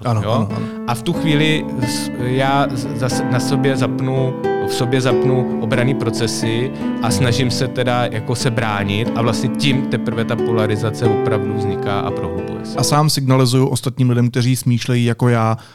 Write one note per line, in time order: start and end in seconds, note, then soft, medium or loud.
0.50 1.17 A3 medium
1.13 3.11 D2 medium
1.13 2.47 C#4 medium
1.53 3.12 A3 soft
1.82 3.13 D4 medium
2.19 2.84 D3 medium
2.48 3.10 C#4 medium
2.85 3.11 D3 soft
3.10 4.17 C3 medium
3.10 4.15 E3 soft
3.10 3.50 A3 soft
3.10 5.09 C4 medium
3.51 3.76 A3 soft
3.77 5.06 A3 soft
4.16 5.06 E3 medium
4.44 5.10 G4 medium
4.82 5.09 C3 medium
5.10 7.08 D2 medium
5.10 6.15 D3 soft
5.10 5.49 A3 soft
5.10 5.74 F#4 medium
5.50 7.05 A3 soft
5.75 6.41 E4 medium
6.16 6.81 D3 medium
6.42 7.08 D4 medium
6.81 7.48 D3 medium
6.81 8.39 B3 medium
7.09 9.03 G2 medium
7.49 8.12 D3 soft
8.13 8.78 D3 medium
8.40 9.05 A3 medium
8.79 9.04 D3 medium
9.05 11.03 D2 medium
9.05 10.10 D3 soft
9.05 9.45 A3 soft
9.05 10.37 C#4 medium
9.46 11.08 A3 soft
9.72 10.38 D4 medium
10.12 10.75 D3 medium
10.38 11.04 F#4 medium
10.77 11.03 D3 soft
11.04 12.09 C3 medium
11.04 12.96 G4 medium
11.44 12.38 A3 soft
11.71 12.36 C4 soft
12.09 12.73 E3 medium
12.38 12.96 A3 medium
12.74 12.96 E3 medium